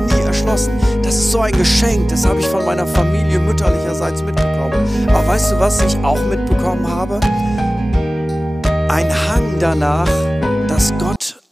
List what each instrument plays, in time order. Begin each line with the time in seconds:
Already playing: steel-string acoustic guitar G#2 D#3 G#3 B3 G#4 A#4, felt piano G#3 B3 A#4, upright piano D#5
0.11 upright bass G#1, steel-string acoustic guitar G#2 D#3 G#3 B3 G#4 A#4, upright piano C#5, kick, clap
0.47 steel-string acoustic guitar G#3 B3 G#4 A#4, upright piano B4, tambourine
0.67 steel-string acoustic guitar G#3 B3 G#4 A#4
0.81 upright bass G#1, felt piano G#3 B3 A#4, steel-string acoustic guitar G#3 B3 G#4 A#4, upright piano A#4, kick
1.02 steel-string acoustic guitar G#3 B3 G#4 A#4
1.18 steel-string acoustic guitar G#3 B3 G#4 A#4, tambourine
1.53 upright bass A#1, steel-string acoustic guitar G#2 D#3 G#3 B3 G#4 A#4, kick, clap
1.89 upright bass A#1, steel-string acoustic guitar G#3 B3 G#4 A#4, tambourine
2.08 steel-string acoustic guitar G#3 B3 G#4 A#4
2.23 upright bass D#2, steel-string acoustic guitar D#3 A#3 D#4 G4 A#4, felt piano G3 D#4 A#4, upright piano A#4, kick
2.43 upright piano C#5
2.59 upright piano D#5, tambourine
2.94 upright bass D#2, steel-string acoustic guitar D#3 A#3 D#4 G4 A#4, upright piano D#5, kick, clap
3.31 steel-string acoustic guitar A#3 D#4 G4 A#4, tambourine
3.50 steel-string acoustic guitar D#4 G4 A#4
3.65 upright bass D#2, felt piano G3 D#4 A#4, steel-string acoustic guitar A#3 D#4 G4 A#4, upright piano D#5, kick
3.86 steel-string acoustic guitar D#4 G4 A#4
4.02 steel-string acoustic guitar A#3 D#4 G4 A#4, tambourine
4.37 steel-string acoustic guitar D#3 A#3 D#4 G4 A#4, upright piano D#5, kick, clap
4.72 upright bass G#1, felt piano G#3 A#3 A#4, steel-string acoustic guitar G#3 B3 G#4 A#4, upright piano C#5, tambourine
4.79 felt piano B3
4.93 steel-string acoustic guitar G#3 B3 G#4 A#4
5.08 upright bass G#1, steel-string acoustic guitar G#2 D#3 G#3 B3 G#4 A#4, upright piano D#5, kick
5.44 upright piano D#5, tambourine
5.79 upright bass G#1, steel-string acoustic guitar G#2 D#3 G#3 B3 G#4 A#4, upright piano C#5, kick, clap
6.15 steel-string acoustic guitar G#3 B3 G#4 A#4, upright piano B4, tambourine
6.36 steel-string acoustic guitar G#3 B3 G#4 A#4
6.50 upright bass G#1, felt piano G#3 B3 C#5, steel-string acoustic guitar G#3 B3 G#4 A#4, kick
6.71 steel-string acoustic guitar G#3 B3 G#4 A#4
6.86 steel-string acoustic guitar G#3 B3 G#4, tambourine
7.22 upright bass A#1, steel-string acoustic guitar G#2 D#3 G#3 B3 G#4 A#4, upright piano G#5, kick, clap
7.57 upright bass A#1, steel-string acoustic guitar G#3 B3 G#4 A#4, upright piano G5, tambourine
7.77 steel-string acoustic guitar G#3 B3 G#4 A#4
7.93 upright bass D#2, steel-string acoustic guitar D#3 A#3 D#4 G4 A#4, felt piano G3 D#4 A#4, kick
8.29 tambourine
8.64 upright bass D#2, steel-string acoustic guitar D#3 A#3 D#4 G4 A#4, upright piano D#5, kick, clap
8.99 steel-string acoustic guitar A#3 D#4 G4 A#4, upright piano D#5, tambourine
9.19 steel-string acoustic guitar D#4 G4 A#4
9.35 upright bass D#2, felt piano G3 D#4 A#4, steel-string acoustic guitar A#3 D#4 G4 A#4, kick
9.55 steel-string acoustic guitar D#4 G4 A#4
9.71 steel-string acoustic guitar A#3 D#4 G4 A#4, tambourine
10.06 steel-string acoustic guitar D#3 A#3 D#4 G4 A#4, upright piano C#5, kick, clap
10.41 upright bass G#1, felt piano G#3 B3 A#5, steel-string acoustic guitar G#3 B3 G#4 A#4, upright piano B4, tambourine
10.61 steel-string acoustic guitar G#3 B3 G#4 A#4
10.77 upright bass G#1, steel-string acoustic guitar G#2 D#3 G#3 B3 G#4, kick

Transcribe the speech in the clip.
nie erschlossen. Das ist so ein Geschenk, das habe ich von meiner Familie mütterlicherseits mitbekommen. Aber weißt du, was ich auch mitbekommen habe? Ein Hang danach, dass Gott